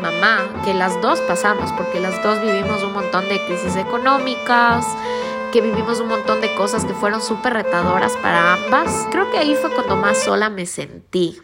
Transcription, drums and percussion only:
0.02 frame drum medium
0.20 frame drum soft
0.54 frame drum medium
1.07 frame drum medium
1.25 frame drum soft
1.59 frame drum medium
2.11 frame drum medium
2.29 frame drum soft
2.62 frame drum medium
2.80 frame drum soft
2.96 frame drum soft
3.14 frame drum medium
3.65 frame drum medium
4.18 frame drum medium
4.35 frame drum soft
4.70 frame drum medium
5.21 frame drum medium
5.39 frame drum soft
5.73 frame drum medium
6.25 frame drum medium
6.43 frame drum soft
6.77 frame drum medium
7.29 frame drum medium
7.64 frame drum soft
7.82 frame drum medium
8.33 frame drum medium
8.51 frame drum soft
8.85 frame drum medium
9.36 frame drum medium
9.54 frame drum soft
9.88 frame drum medium

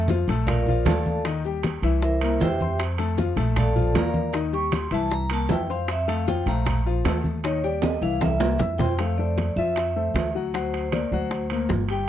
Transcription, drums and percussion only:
0.08 high bongo medium
0.08 high conga loud
0.08 low timbale medium
0.08 maracas medium
0.28 high timbale medium
0.28 maracas soft
0.47 high bongo medium
0.47 high conga soft
0.47 low conga medium
0.47 high timbale medium
0.47 maracas medium
0.66 high bongo soft
0.66 high conga soft
0.66 low conga medium
0.66 maracas soft
0.85 high bongo soft
0.85 low bongo medium
0.85 high conga medium
0.85 high timbale loud
0.85 low timbale loud
0.85 maracas medium
1.06 high conga medium
1.06 maracas soft
1.25 high bongo medium
1.25 high conga soft
1.25 high timbale medium
1.25 maracas medium
1.44 high bongo soft
1.44 high conga soft
1.44 maracas soft
1.63 high bongo medium
1.63 high conga medium
1.63 high timbale medium
1.63 low timbale medium
1.63 maracas medium
1.83 high conga soft
1.83 high timbale medium
1.83 maracas soft
2.02 high bongo medium
2.02 high conga soft
2.02 maracas medium
2.21 high bongo soft
2.21 high conga soft
2.21 high timbale medium
2.21 maracas soft
2.40 high bongo soft
2.40 low bongo medium
2.40 high conga medium
2.40 low timbale medium
2.40 maracas medium
2.60 high conga medium
2.60 maracas soft
2.79 high bongo medium
2.79 high timbale loud
2.79 maracas medium
2.98 high bongo soft
2.98 high conga soft
2.98 high timbale medium
2.98 maracas soft
3.18 high bongo medium
3.18 high conga medium
3.18 low timbale medium
3.18 maracas medium
3.37 high timbale medium
3.37 maracas soft
3.56 high bongo medium
3.56 high conga soft
3.56 low conga medium
3.56 high timbale medium
3.56 maracas medium
3.75 high bongo soft
3.75 high conga soft
3.75 low conga medium
3.75 maracas soft
3.95 high bongo soft
3.95 low bongo medium
3.95 high conga medium
3.95 high timbale loud
3.95 low timbale medium
3.95 maracas medium
4.14 high conga medium
4.14 maracas soft
4.33 high bongo medium
4.33 high timbale medium
4.33 maracas medium
4.53 high bongo soft
4.53 high conga soft
4.53 maracas soft
4.72 high bongo medium
4.72 high conga medium
4.72 high timbale loud
4.72 low timbale medium
4.72 maracas medium
4.91 high conga soft
4.91 high timbale medium
4.91 maracas soft
5.11 high bongo medium
5.11 high conga soft
5.11 maracas medium
5.30 high bongo soft
5.30 high conga soft
5.30 high timbale loud
5.30 maracas soft
5.49 high bongo soft
5.49 low bongo medium
5.49 high conga medium
5.49 low timbale medium
5.49 maracas medium
5.70 maracas soft
5.88 high bongo medium
5.88 high conga soft
5.88 high timbale medium
5.88 maracas medium
6.08 high bongo soft
6.08 high conga soft
6.08 high timbale medium
6.08 maracas soft
6.27 high bongo medium
6.27 high conga medium
6.27 low timbale medium
6.27 maracas medium
6.47 high timbale medium
6.47 maracas soft
6.66 high bongo medium
6.66 high conga soft
6.66 low conga medium
6.66 high timbale loud
6.66 maracas medium
6.86 high bongo soft
6.86 high conga soft
6.86 maracas soft
7.05 high bongo soft
7.05 low bongo medium
7.05 high conga medium
7.05 high timbale loud
7.05 low timbale medium
7.05 maracas medium
7.24 high conga medium
7.24 maracas soft
7.44 high bongo medium
7.44 high conga soft
7.44 high timbale medium
7.44 maracas medium
7.64 high bongo soft
7.64 high conga soft
7.64 maracas soft
7.82 high bongo medium
7.82 high conga loud
7.82 high timbale medium
7.82 maracas medium
8.02 high conga soft
8.02 maracas soft
8.21 high bongo medium
8.21 high conga loud
8.21 high timbale medium
8.21 maracas medium
8.40 high bongo loud
8.40 low timbale loud
8.40 maracas soft
8.59 low bongo medium
8.59 low conga medium
8.59 maracas medium
8.78 low bongo loud
8.78 low conga medium
8.78 low timbale medium
8.78 maracas soft
8.99 high bongo medium
8.99 high conga soft
8.99 high timbale medium
9.18 high conga soft
9.38 high bongo medium
9.38 high conga medium
9.38 high timbale medium
9.57 high conga soft
9.76 high bongo medium
9.76 high conga soft
9.76 high timbale medium
9.96 high conga soft
10.15 high bongo medium
10.15 low bongo medium
10.15 high conga medium
10.15 high timbale medium
10.15 low timbale medium
10.54 high bongo medium
10.54 high conga soft
10.54 high timbale medium
10.74 high bongo soft
10.74 high conga soft
10.74 high timbale medium
10.92 high bongo medium
10.92 high conga medium
10.92 high timbale medium
11.31 high bongo medium
11.31 high conga soft
11.31 high timbale medium
11.50 high bongo soft
11.50 high conga soft
11.50 high timbale medium
11.69 high bongo medium
11.69 low bongo medium
11.69 high conga medium
11.69 low timbale medium
11.88 high bongo soft
11.88 high timbale medium

